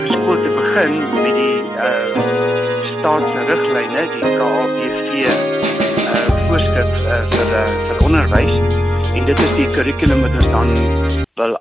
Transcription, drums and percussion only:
0, 0, Header, 1, 2, 480
1, 0, Start_track
1, 0, Key_signature, -4, "major"
1, 0, Tempo, 686499
1, 76, Time_signature, 6, 3, 24, 8
1, 7862, End_track
2, 0, Start_track
2, 0, Title_t, "Drums"
2, 3693, Note_on_c, 9, 38, 51
2, 3763, Note_off_c, 9, 38, 0
2, 3932, Note_on_c, 9, 38, 58
2, 4002, Note_off_c, 9, 38, 0
2, 4054, Note_on_c, 9, 38, 68
2, 4124, Note_off_c, 9, 38, 0
2, 4174, Note_on_c, 9, 38, 86
2, 4244, Note_off_c, 9, 38, 0
2, 4291, Note_on_c, 9, 38, 69
2, 4361, Note_off_c, 9, 38, 0
2, 4397, Note_on_c, 9, 42, 67
2, 4399, Note_on_c, 9, 36, 106
2, 4467, Note_off_c, 9, 42, 0
2, 4469, Note_off_c, 9, 36, 0
2, 4644, Note_on_c, 9, 42, 47
2, 4714, Note_off_c, 9, 42, 0
2, 4875, Note_on_c, 9, 42, 54
2, 4945, Note_off_c, 9, 42, 0
2, 5116, Note_on_c, 9, 42, 79
2, 5124, Note_on_c, 9, 39, 81
2, 5130, Note_on_c, 9, 38, 95
2, 5186, Note_off_c, 9, 42, 0
2, 5193, Note_off_c, 9, 39, 0
2, 5199, Note_off_c, 9, 38, 0
2, 5362, Note_on_c, 9, 42, 45
2, 5432, Note_off_c, 9, 42, 0
2, 5599, Note_on_c, 9, 36, 90
2, 5607, Note_on_c, 9, 42, 72
2, 5669, Note_off_c, 9, 36, 0
2, 5677, Note_off_c, 9, 42, 0
2, 5841, Note_on_c, 9, 36, 104
2, 5845, Note_on_c, 9, 42, 65
2, 5911, Note_off_c, 9, 36, 0
2, 5915, Note_off_c, 9, 42, 0
2, 6086, Note_on_c, 9, 42, 49
2, 6156, Note_off_c, 9, 42, 0
2, 6319, Note_on_c, 9, 42, 62
2, 6389, Note_off_c, 9, 42, 0
2, 6554, Note_on_c, 9, 42, 75
2, 6558, Note_on_c, 9, 39, 89
2, 6568, Note_on_c, 9, 38, 106
2, 6624, Note_off_c, 9, 42, 0
2, 6628, Note_off_c, 9, 39, 0
2, 6638, Note_off_c, 9, 38, 0
2, 6802, Note_on_c, 9, 42, 47
2, 6872, Note_off_c, 9, 42, 0
2, 7036, Note_on_c, 9, 36, 85
2, 7042, Note_on_c, 9, 42, 72
2, 7106, Note_off_c, 9, 36, 0
2, 7112, Note_off_c, 9, 42, 0
2, 7274, Note_on_c, 9, 42, 71
2, 7277, Note_on_c, 9, 36, 111
2, 7344, Note_off_c, 9, 42, 0
2, 7347, Note_off_c, 9, 36, 0
2, 7518, Note_on_c, 9, 42, 46
2, 7588, Note_off_c, 9, 42, 0
2, 7756, Note_on_c, 9, 42, 62
2, 7826, Note_off_c, 9, 42, 0
2, 7862, End_track
0, 0, End_of_file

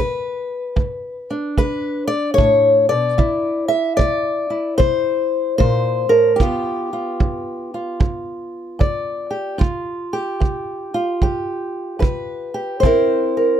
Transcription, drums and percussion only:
0, 0, Header, 1, 2, 480
1, 0, Start_track
1, 0, Tempo, 804290
1, 1891, Time_signature, 4, 2, 24, 8
1, 8112, End_track
2, 0, Start_track
2, 0, Title_t, "Drums"
2, 458, Note_on_c, 9, 36, 53
2, 517, Note_off_c, 9, 36, 0
2, 941, Note_on_c, 9, 36, 59
2, 1000, Note_off_c, 9, 36, 0
2, 1423, Note_on_c, 9, 36, 66
2, 1482, Note_off_c, 9, 36, 0
2, 1903, Note_on_c, 9, 36, 66
2, 1963, Note_off_c, 9, 36, 0
2, 2383, Note_on_c, 9, 36, 58
2, 2443, Note_off_c, 9, 36, 0
2, 2864, Note_on_c, 9, 36, 67
2, 2923, Note_off_c, 9, 36, 0
2, 3344, Note_on_c, 9, 36, 62
2, 3404, Note_off_c, 9, 36, 0
2, 3820, Note_on_c, 9, 36, 66
2, 3879, Note_off_c, 9, 36, 0
2, 4300, Note_on_c, 9, 36, 59
2, 4359, Note_off_c, 9, 36, 0
2, 4778, Note_on_c, 9, 36, 67
2, 4838, Note_off_c, 9, 36, 0
2, 5257, Note_on_c, 9, 36, 69
2, 5317, Note_off_c, 9, 36, 0
2, 5736, Note_on_c, 9, 36, 66
2, 5796, Note_off_c, 9, 36, 0
2, 6216, Note_on_c, 9, 36, 59
2, 6276, Note_off_c, 9, 36, 0
2, 6694, Note_on_c, 9, 36, 59
2, 6754, Note_off_c, 9, 36, 0
2, 7176, Note_on_c, 9, 36, 62
2, 7236, Note_off_c, 9, 36, 0
2, 7659, Note_on_c, 9, 36, 64
2, 7719, Note_off_c, 9, 36, 0
2, 8112, End_track
0, 0, End_of_file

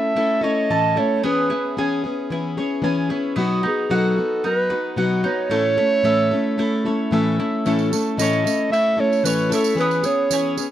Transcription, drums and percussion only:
0, 0, Header, 1, 2, 480
1, 0, Start_track
1, 0, Tempo, 534759
1, 1110, Time_signature, 4, 2, 24, 8
1, 9621, End_track
2, 0, Start_track
2, 0, Title_t, "Drums"
2, 6873, Note_on_c, 9, 54, 24
2, 6963, Note_off_c, 9, 54, 0
2, 6991, Note_on_c, 9, 54, 23
2, 7080, Note_off_c, 9, 54, 0
2, 7117, Note_on_c, 9, 54, 69
2, 7206, Note_off_c, 9, 54, 0
2, 7355, Note_on_c, 9, 54, 83
2, 7445, Note_off_c, 9, 54, 0
2, 7478, Note_on_c, 9, 54, 25
2, 7567, Note_off_c, 9, 54, 0
2, 7602, Note_on_c, 9, 54, 71
2, 7692, Note_off_c, 9, 54, 0
2, 7843, Note_on_c, 9, 54, 25
2, 7932, Note_off_c, 9, 54, 0
2, 8191, Note_on_c, 9, 54, 21
2, 8281, Note_off_c, 9, 54, 0
2, 8307, Note_on_c, 9, 54, 79
2, 8396, Note_off_c, 9, 54, 0
2, 8428, Note_on_c, 9, 54, 24
2, 8518, Note_off_c, 9, 54, 0
2, 8546, Note_on_c, 9, 54, 64
2, 8636, Note_off_c, 9, 54, 0
2, 8655, Note_on_c, 9, 54, 61
2, 8745, Note_off_c, 9, 54, 0
2, 8779, Note_on_c, 9, 54, 21
2, 8869, Note_off_c, 9, 54, 0
2, 8896, Note_on_c, 9, 54, 25
2, 8986, Note_off_c, 9, 54, 0
2, 9008, Note_on_c, 9, 54, 65
2, 9098, Note_off_c, 9, 54, 0
2, 9252, Note_on_c, 9, 54, 84
2, 9341, Note_off_c, 9, 54, 0
2, 9492, Note_on_c, 9, 54, 66
2, 9582, Note_off_c, 9, 54, 0
2, 9621, End_track
0, 0, End_of_file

